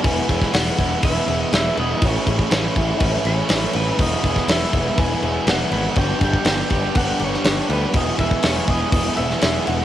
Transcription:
Already playing: clean electric guitar B4
0.02 picked electric bass E1, overdriven electric guitar E2 B2 E3 G#3 B3 E4, clean electric guitar F#4 G#5, kick, crash
0.28 picked electric bass E1, overdriven electric guitar E3 G#3 B3 E4, clean electric guitar G#4, kick, crash
0.42 kick, snare
0.51 picked electric bass E1, overdriven electric guitar E3 G#3 B3 E4, clean electric guitar B4 F#5, snare, crash
0.77 picked electric bass E1, overdriven electric guitar E3 G#3 B3 E4, clean electric guitar G#4, kick, crash
1.02 picked electric bass E1, overdriven electric guitar E2 B2 E3 G#3 B3 E4, clean electric guitar B4 E5, kick, crash
1.28 picked electric bass E1, overdriven electric guitar E3 G#3 B3 E4, clean electric guitar G#4, crash
1.41 clean electric guitar D#5
1.52 picked electric bass E1, overdriven electric guitar E3 G#3 B3 E4, clean electric guitar B4 E5, snare, crash
1.77 picked electric bass E1, overdriven electric guitar E3 G#3 B3 E4, clean electric guitar D#5 E5, crash
2.02 picked electric bass A1, overdriven electric guitar A2 E3 A3 C#4 E4, clean electric guitar F#4 C#5, kick, crash
2.26 picked electric bass A1, overdriven electric guitar A3 C#4 E4, clean electric guitar G#4, kick, crash
2.39 kick
2.51 picked electric bass A1, overdriven electric guitar E3 A3 C#4 E4, clean electric guitar B4 C#5, snare, crash
2.76 picked electric bass A1, overdriven electric guitar A3 C#4 E4, clean electric guitar G#4, kick, crash
3.00 picked electric bass A1, overdriven electric guitar A2 E3 A3 C#4 E4, clean electric guitar B4, kick, crash
3.25 picked electric bass A1, overdriven electric guitar A3 C#4 E4, clean electric guitar G#4 C#5, crash
3.49 picked electric bass A1, overdriven electric guitar E3 A3 C#4 E4, clean electric guitar B4, snare, crash
3.73 picked electric bass A1, overdriven electric guitar A3 C#4 E4, clean electric guitar B4 E5, crash
3.99 picked electric bass E1, overdriven electric guitar E2 B2 E3 G#3 B3 E4, clean electric guitar F#4 D#5, kick, crash
4.24 picked electric bass E1, overdriven electric guitar E3 G#3 B3 E4, clean electric guitar G#4, kick, crash
4.36 kick, snare
4.48 picked electric bass E1, overdriven electric guitar E3 G#3 B3 E4, clean electric guitar B4 E5, snare, crash
4.73 picked electric bass E1, overdriven electric guitar E3 G#3 B3 E4, clean electric guitar G#4, kick, crash
4.98 picked electric bass E1, overdriven electric guitar E2 B2 E3 G#3 B3 E4, clean electric guitar B4 G#5, kick, crash
5.22 picked electric bass E1, overdriven electric guitar G#3 B3 E4, clean electric guitar G#4, crash
5.26 overdriven electric guitar E3
5.47 picked electric bass E1, overdriven electric guitar E3 G#3 B3 E4, clean electric guitar B4 F#5, snare, crash
5.71 picked electric bass G#1, overdriven electric guitar E3 G#3 B3 E4, clean electric guitar E5, crash
5.95 picked electric bass G1, overdriven electric guitar G2 D3 G3 B3 D4, clean electric guitar F#4 G5, kick, crash
6.00 overdriven electric guitar G4
6.21 picked electric bass G1, overdriven electric guitar B3 D4 G4, clean electric guitar G4 G5, kick, crash
6.25 overdriven electric guitar G3
6.33 kick
6.45 picked electric bass G1, overdriven electric guitar D3 G3 B3, clean electric guitar B4 G5, snare, crash
6.49 overdriven electric guitar D4 G4
6.70 picked electric bass G1, overdriven electric guitar G3 B3 D4 G4, clean electric guitar G4, kick, crash
6.95 picked electric bass G1, overdriven electric guitar G2 D3 G3 B3 D4 G4, clean electric guitar B4 F#5, kick, crash
7.19 picked electric bass G1, overdriven electric guitar G3 B3 D4 G4, clean electric guitar G4, crash
7.24 clean electric guitar C#5
7.34 snare
7.44 picked electric bass G1, overdriven electric guitar D3 G3 B3 D4, clean electric guitar B4, snare, crash
7.49 overdriven electric guitar G4
7.69 picked electric bass D2, overdriven electric guitar G3 B3 D4 G4, clean electric guitar B4 E5, crash
7.93 picked electric bass E1, overdriven electric guitar E2 B2 E3 G#3 B3 E4 G#4, clean electric guitar F#4 D#5, kick, crash
8.18 picked electric bass E1, overdriven electric guitar E3 G#3 B3 E4 G#4, clean electric guitar G#4 E5, kick, crash
8.31 kick
8.43 picked electric bass E1, overdriven electric guitar E3 G#3 B3 E4 G#4, clean electric guitar B4, snare, crash
8.47 clean electric guitar C#5
8.67 picked electric bass E1, overdriven electric guitar E3 G#3 B3 E4 G#4, clean electric guitar G#4 D#5, kick, crash
8.91 picked electric bass E1, overdriven electric guitar E2 B2 E3 G#3 B3 E4 G#4, clean electric guitar B4 D#5, kick, crash
9.17 picked electric bass E1, overdriven electric guitar E3 G#3 B3 E4 G#4, clean electric guitar G#4 E5, crash
9.30 snare
9.40 picked electric bass E1, overdriven electric guitar E3 G#3 B3 E4, clean electric guitar B4, snare, crash
9.45 overdriven electric guitar G#4
9.66 picked electric bass E1, overdriven electric guitar E3 G#3 B3 E4 G#4, clean electric guitar E5 F#5, crash

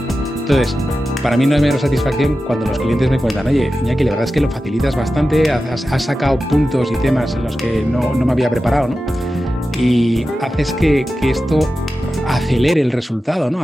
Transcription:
Already playing: analog synth pad C3 A#3 E4, tine electric piano A#3 D4 E4 G4, nylon-string guitar E5, synth texture E6
0.08 fingered electric bass C2, tine electric piano A#3 D4 E4 G4, kalimba E4, kick, open hi-hat, cabasa
0.25 open hi-hat
0.36 high conga, cabasa
0.50 fingered electric bass G1, tine electric piano A#3 D4 E4 G4, kick, open hi-hat, cabasa, low woodblock
0.64 open hi-hat, cabasa
0.72 nylon-string guitar D5
0.78 open hi-hat, high conga, low conga, cabasa
0.88 fingered electric bass C2, tine electric piano A#3 D4 E4 G4, kalimba A#4, kick, cabasa
1.06 open hi-hat, cabasa
1.17 finger snap, open hi-hat, cabasa
1.31 open hi-hat, high conga, cabasa
1.43 kalimba E4, cabasa
1.58 fingered electric bass G1, open hi-hat, cabasa
1.70 tine electric piano A#3 D4 E4 A4, nylon-string guitar A4, open hi-hat, high conga, cabasa
1.86 kick, open hi-hat, cabasa
1.96 tine electric piano A#3 D4 E4 G4, kick, cabasa
2.12 open hi-hat, high conga, cabasa, low woodblock
2.22 fingered electric bass F1, tine electric piano A3 C4 E4 G4, nylon-string guitar G4, kick, cabasa
2.39 cabasa
2.51 nylon-string guitar A4, high conga
2.64 fingered electric bass C2, tine electric piano A3 C4 E4 G4, kick, cabasa, low woodblock
2.73 nylon-string guitar D5
2.78 nylon-string guitar C5, cabasa
2.92 high conga, low conga, cabasa
3.02 fingered electric bass F1, tine electric piano A3 C4 E4, kick
3.06 tine electric piano G4, nylon-string guitar A4
3.19 cabasa
3.30 finger snap, cabasa
3.45 fingered electric bass F1, high conga, cabasa
3.58 nylon-string guitar A4, low conga
3.72 cabasa, low woodblock
3.84 high conga, cabasa
3.99 cabasa
4.11 nylon-string guitar G4, low woodblock
4.26 high conga, low conga, cabasa
4.37 fingered electric bass F1, tine electric piano A3 C4 E4 G4, kick, cabasa
4.54 cabasa
4.65 high conga
4.79 fingered electric bass C2, tine electric piano A3 C4 E4 G4, kick, cabasa
4.92 nylon-string guitar F4, cabasa
5.06 high conga, low conga, cabasa
5.18 fingered electric bass F1, tine electric piano A3 C4 E4 G4, kick
5.33 cabasa
5.45 nylon-string guitar E4, finger snap, cabasa
5.59 high conga, cabasa
5.72 low conga
5.87 fingered electric bass F1, cabasa
5.98 nylon-string guitar F4, high conga, cabasa
6.13 tine electric piano A3 C4 E4 G4, cabasa
6.25 fingered electric bass C2, nylon-string guitar G4, kick
6.40 high conga, low conga, cabasa, low woodblock
6.51 fingered electric bass D2, tine electric piano C4 E4 F4 A4, nylon-string guitar A4, kick, cabasa
6.68 cabasa
6.79 nylon-string guitar C5, high conga
6.93 fingered electric bass A1, tine electric piano C4 E4 F4 A4, kick, cabasa, low woodblock
7.06 nylon-string guitar D5, cabasa
7.20 high conga, low conga, cabasa
7.30 fingered electric bass D2, tine electric piano C4 E4 F4, kick
7.36 tine electric piano A4
7.48 cabasa
7.59 nylon-string guitar C5, finger snap, cabasa
7.75 fingered electric bass D2, high conga, cabasa
7.86 low conga
8.02 nylon-string guitar C5, cabasa, low woodblock
8.14 high conga, cabasa
8.29 cabasa
8.40 nylon-string guitar A#4, low woodblock
8.55 high conga, low conga, cabasa
8.65 fingered electric bass A#1, tine electric piano C4 D4 F4 A4, nylon-string guitar A4, kick, cabasa
8.82 cabasa
8.92 nylon-string guitar F4, high conga
9.06 fingered electric bass F2, tine electric piano C4 D4 F4 A4, kick, cabasa
9.21 cabasa
9.35 high conga, low conga, cabasa
9.45 fingered electric bass A#1, tine electric piano C4 D4 F4 A4, kick
9.63 cabasa
9.74 finger snap, cabasa
9.88 high conga, cabasa
10.00 low conga
10.16 fingered electric bass D2, cabasa
10.24 tine electric piano C4 D4 F4 A#4, high conga, cabasa
10.29 nylon-string guitar A4
10.42 cabasa
10.52 tine electric piano C4 D4 F4 A4, kick
10.68 high conga, low conga, cabasa, low woodblock
10.79 fingered electric bass F1, tine electric piano A3 C4 E4 G4, nylon-string guitar G4, kick, cabasa
10.96 cabasa
11.07 nylon-string guitar A4, open hi-hat, high conga
11.21 fingered electric bass C2, tine electric piano A3 C4 E4 G4, kick, cabasa, low woodblock
11.34 nylon-string guitar C5, cabasa
11.49 high conga, low conga, cabasa
11.58 fingered electric bass F1, tine electric piano A3 C4 E4, kick, open hi-hat
11.63 tine electric piano G4, nylon-string guitar A4
11.76 cabasa
11.88 finger snap, cabasa
12.02 fingered electric bass F1, high conga, cabasa
12.14 nylon-string guitar A4, open hi-hat, low conga
12.29 cabasa, low woodblock
12.41 high conga, cabasa
12.56 cabasa
12.68 open hi-hat, low woodblock

